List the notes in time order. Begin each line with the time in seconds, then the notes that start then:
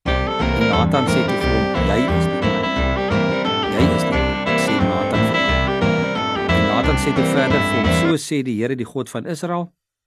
0.05 C2 C3 G3 G4
0.27 C3 G3 A4
0.39 C2 C3 E3 A3 A#3 C4 E4 A#4
0.60 C3 G3 A#4, muted upright bass stroke
0.72 E2 G2 C3 G3 A4
0.93 C3 G3 A4
1.06 G2 C3 E3 A3 A#3 C4 E4 A#4
1.27 C3 G3 C4 E4 G4, muted upright bass stroke
1.40 C2 C3 G3 G4
1.62 C3 G3, muted upright bass stroke
1.74 C2 C3 E3 A3 A#3 C4 E4
1.95 C3 G3 C4 E4, muted upright bass stroke
2.08 E2 G2 C3 G3 G4
2.29 C3 G3
2.42 G2 C3 E3 A3 A#3 C4 E4
2.62 C3 G3 C4 E4, muted upright bass stroke
2.76 C2 C3 G3
2.97 C3 G3 G4
3.10 G2 C3 E3 G3 A#3 C4 E4 A#4
3.31 C3 G3 C4 E4, muted upright bass stroke
3.44 G2 A#2 C3 A3 A4
3.63 G2 C3 A3 G4
3.78 F2 C3 E3 G3 A#3 C4 E4
4.00 C3 G3
4.12 C2 C3 G3 D4
4.33 C3 G3, muted upright bass stroke
4.46 G2 C3 E3 G3 A#3 C4 E4
4.67 A2 C3 G3 C4 D4 E4
4.80 G2 C3 A3 C4
5.01 C3 A3, muted upright bass stroke
5.13 A2 C3 E3 G3 A#3 C4 E4
5.34 C3 G3 C4 E4
5.47 C2 C3 G3
5.68 C3 G3 G4, muted upright bass stroke
5.81 G2 C3 E3 G3 A#3 C4 E4 A#4
6.01 C3 G3 C4 E4, muted upright bass stroke
6.15 G2 A#2 C3 A3 A4
6.35 G2 C3 A3 G4
6.48 F2 C3 E3 G3 A#3 C4 E4
6.69 C3 G3 C4 E4
6.82 C2 C3 G3 D4
7.02 C3 G3, muted upright bass stroke
7.15 G2 C3 E3 G3 A#3 C4 E4
7.36 A2 C3 G3 C4 D4 E4
7.49 G2 C3 A3 E4
7.70 C3 A3, muted upright bass stroke
7.83 E2 C3 E3 G3 A#3 C4 E4
8.04 C3 G3 C4 E4 F4